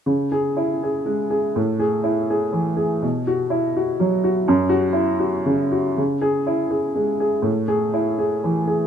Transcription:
\new Staff \with { instrumentName = "Upright piano" } { \time 3/4 \key cis \minor \tempo 4 = 122 << { r8 gis'4 r4. | r8 gis'4 r4. | r8 fis'4 r4. | r8 fis'4 r4. |
r8 gis'4 r4. | r8 gis'4 r4. | } \\ { cis4 e'8 gis'8 gis8 gis'8 | a,4 e'8 gis'8 e8 gis'8 | b,4 e'8 fis'8 fis8 fis'8 | fis,4 e'8 fis'8 cis8 fis'8 |
cis4 e'8 gis'8 gis8 gis'8 | a,4 e'8 gis'8 e8 gis'8 | } >> }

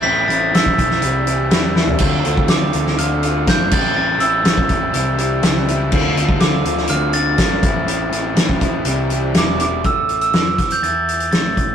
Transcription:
<<
  \new Staff \with { instrumentName = "Glockenspiel" } { \time 4/4 \key a \minor \tempo 4 = 122 b'''8 a'''8 e'''4. r4. | r4 d'''4 f'''4 g'''8 a'''8 | a'''8 e'''2 r4. | r4 d'''4 f'''8 a'''4.~ |
a'''2. d'''8 d'''8 | e'''8. e'''4 g'''16 a'''4 a'''4 | }
  \new Staff \with { instrumentName = "Clean electric guitar" } { \time 4/4 \key a \minor <a, e b c' e'>8 <a, e b c' e'>8 <a, e b c' e'>8 <a, e b c' e'>8 <c e g c' e'>8 <c e g c' e'>8 <c e g c' e'>8 <c e g c' e'>8 | <d a c' f'>8 <d a c' f'>8 <d a c' f'>8 <d a c' f'>8 <d a c' f'>8 <d a c' f'>8 <d a c' f'>8 <a, e b c' e'>8 | <a, e b c' e'>8 <a, e b c' e'>8 <a, e b c' e'>8 <a, e b c' e'>8 <c e g c' e'>8 <c e g c' e'>8 <c e g c' e'>8 <c e g c' e'>8 | <d a c' f'>8 <d a c' f'>8 <d a c' f'>8 <d a c' f'>8 <d a c' f'>8 <d a c' f'>8 <d a c' f'>8 <a, e b c' e'>8 |
<a, e b c' e'>8 <a, e b c' e'>8 <a, e b c' e'>8 <a, e b c' e'>8 <c e g c' e'>8 <c e g c' e'>8 <e, b, e g b e'>8 <e, b, e g b e'>8 | <a, a>4 <f f'>8 r8 <e e'>4 <a, a>4 | }
  \new Staff \with { instrumentName = "Overdriven electric guitar" } { \time 4/4 \key a \minor <a, e a c' e'>8 <a, e a c' e'>8 <a, e a c' e'>8 <a, e a c' e'>8 <c e g c' e'>8 <c e g c' e'>8 <c e g c' e'>8 <c e g c' e'>8 | <d a d' f'>8 <d a d' f'>8 <d a d' f'>8 <d a d' f'>8 <d a d' f'>8 <d a d' f'>8 <d a d' f'>8 <a, e a c' e'>8 | <a, e a c' e'>8 <a, e a c' e'>8 <a, e a c' e'>8 <a, e a c' e'>8 <c e g c' e'>8 <c e g c' e'>8 <c e g c' e'>8 <c e g c' e'>8 | <d a d' f'>8 <d a d' f'>8 <d a d' f'>8 <d a d' f'>8 <d a d' f'>8 <d a d' f'>8 <d a d' f'>8 <a, e a c' e'>8 |
<a, e a c' e'>8 <a, e a c' e'>8 <a, e a c' e'>8 <a, e a c' e'>8 <c e g c' e'>8 <c e g c' e'>8 <e, b, e g b e'>8 <e, b, e g b e'>8 | r1 | }
  \new Staff \with { instrumentName = "Picked electric bass" } { \clef bass \time 4/4 \key a \minor a,,8 a,,8 a,,8 b,,8 c,4 e,4 | d,8 d,8 d,8 d,8 d,4 r8 a,,8 | a,,8 a,,8 a,,8 a,,8 c,4 cis,4 | d,8 d,8 d,8 d,8 d,4 gis,,8 a,,8 |
a,,8 a,,8 a,,8 a,,8 c,4 e,,4 | a,,4 f,8 r8 e,4 a,,4 | }
  \new DrumStaff \with { instrumentName = "Drums" } \drummode { \time 4/4 r8 hh8 <hh sn>16 bd16 <hh bd>16 sn16 hh8 hh8 <hh sn>8 sn16 tomfh16 | <cymc bd>8 hh16 bd16 <hh sn>8 hh16 sn16 hh8 hh8 <hh bd sn>8 <cymc bd>8 | r8 hh8 <hh sn>16 bd16 <hh bd>8 hh8 hh8 <hh sn>8 hh8 | <cymc bd>8 hh16 bd16 <hh sn>8 hh16 sn16 hh8 hh8 <hh bd sn>8 <hh bd>8 |
hh8 hh8 <hh sn>16 bd16 <hh bd>8 hh8 hh8 <hh sn>8 hh8 | <hh bd>8 hh16 hh16 <hh sn>8 <hh bd sn>16 hh16 hh8 hh16 hh16 <hh sn>8 <hh bd>8 | }
>>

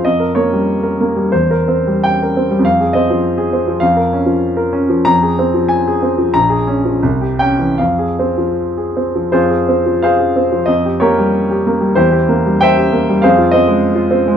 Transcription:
<<
  \new Staff \with { instrumentName = "Grand piano" } { \time 2/4 \key f \minor \tempo 4 = 94 ees''8 des''4 r8 | c''4 g''4 | f''8 ees''4 r8 | f''2 |
bes''4 aes''4 | bes''4. g''8 | f''4. r8 | <f' aes' c''>4 <aes' c'' f''>4 |
ees''8 <g' bes' des''>4 r8 | <e' g' c''>4 <c'' e'' g''>4 | <aes' c'' f''>8 ees''4 r8 | }
  \new Staff \with { instrumentName = "Grand piano" } { \time 2/4 \key f \minor f,16 bes'16 bes16 g8 bes'16 bes16 g16 | e,16 bes'16 c'16 g8 bes'16 c'16 g16 | f,16 aes'16 c'16 f8 aes'16 c'16 f16 | f,16 bes'16 des'16 f8 bes'16 des'16 f16 |
f,16 aes'16 c'16 f8 aes'16 c'16 f16 | bes,,16 aes'16 des'16 f16 c,16 g'16 des'16 e16 | f,16 aes'16 c'16 f8 aes'16 c'16 f16 | f,16 aes'16 c'16 f8 aes'16 c'16 f16 |
f,16 g'16 bes16 g8 g'16 bes16 g16 | e,16 g'16 bes16 g8 g'16 bes16 g16 | f,16 f'16 c'16 aes8 f'16 c'16 aes16 | }
>>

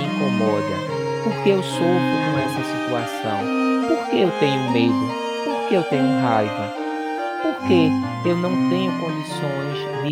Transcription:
<<
  \new Staff \with { instrumentName = "Violin" } { \time 3/4 \key ees \mixolydian \tempo 4 = 71 c'''4 bes''4 aes''4 | ees''8 f''16 g''16 ees''8 f''16 g''16 aes''8 bes''16 c'''16 | bes''8 aes''16 g''16 f''8 ees''16 f''16 g''4 | c'''2 bes''4 | }
  \new Staff \with { instrumentName = "Violin" } { \time 3/4 \key ees \mixolydian ees''8 des''16 c''16 bes'8 aes'16 bes'16 c''4 | g'4 bes'8 bes'8 c''8 d''8 | ees''8 d''8 c''4 bes'8 d''16 c''16 | aes''8 f''8 ees''4 d''4 | }
  \new Staff \with { instrumentName = "Viola" } { \time 3/4 \key ees \mixolydian ees'4 des'4 ees'4 | ees'8 d'8 c'8 bes8 aes8 c'8 | bes4 c'8 d'8 ees'8 f'8 | c'8 d'16 ees'16 c'8 d'16 ees'16 f'8 g'16 aes'16 | }
  \new Staff \with { instrumentName = "Cello" } { \clef bass \time 3/4 \key ees \mixolydian g8 ees8 des4 c8 ees16 des16 | r2. | r2. | aes,8 bes,8 c8 f8 d4 | }
>>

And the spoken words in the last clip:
incomoda? Por que eu sofro com essa situação? Por que eu tenho medo? Por que eu tenho raiva? Por que eu não tenho condições de